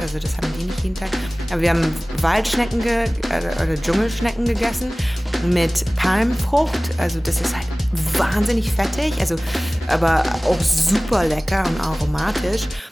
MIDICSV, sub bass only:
0, 0, Header, 1, 2, 480
1, 0, Start_track
1, 0, Tempo, 350877
1, 1064, Time_signature, 4, 2, 24, 8
1, 17502, End_track
2, 0, Start_track
2, 0, Title_t, "Sub bass"
2, 0, Program_c, 0, 38
2, 0, Note_on_c, 0, 27, 98
2, 1526, Note_off_c, 0, 27, 0
2, 1547, Note_on_c, 0, 32, 88
2, 2007, Note_off_c, 0, 32, 0
2, 2027, Note_on_c, 0, 27, 82
2, 2727, Note_off_c, 0, 27, 0
2, 2744, Note_on_c, 0, 27, 88
2, 2961, Note_off_c, 0, 27, 0
2, 2985, Note_on_c, 0, 27, 103
2, 5366, Note_off_c, 0, 27, 0
2, 5383, Note_on_c, 0, 32, 87
2, 5845, Note_off_c, 0, 32, 0
2, 5863, Note_on_c, 0, 27, 81
2, 6094, Note_off_c, 0, 27, 0
2, 6103, Note_on_c, 0, 27, 98
2, 6688, Note_off_c, 0, 27, 0
2, 6824, Note_on_c, 0, 34, 97
2, 9206, Note_off_c, 0, 34, 0
2, 9225, Note_on_c, 0, 39, 92
2, 9686, Note_off_c, 0, 39, 0
2, 9706, Note_on_c, 0, 34, 81
2, 10407, Note_off_c, 0, 34, 0
2, 10423, Note_on_c, 0, 34, 87
2, 10641, Note_off_c, 0, 34, 0
2, 10663, Note_on_c, 0, 34, 100
2, 13045, Note_off_c, 0, 34, 0
2, 13063, Note_on_c, 0, 39, 87
2, 13525, Note_off_c, 0, 39, 0
2, 13542, Note_on_c, 0, 34, 83
2, 14264, Note_on_c, 0, 32, 96
2, 14284, Note_off_c, 0, 34, 0
2, 14388, Note_on_c, 0, 29, 84
2, 14409, Note_off_c, 0, 32, 0
2, 14492, Note_off_c, 0, 29, 0
2, 14502, Note_on_c, 0, 27, 98
2, 16885, Note_off_c, 0, 27, 0
2, 16903, Note_on_c, 0, 32, 83
2, 17365, Note_off_c, 0, 32, 0
2, 17385, Note_on_c, 0, 27, 80
2, 17502, Note_off_c, 0, 27, 0
2, 17502, End_track
0, 0, End_of_file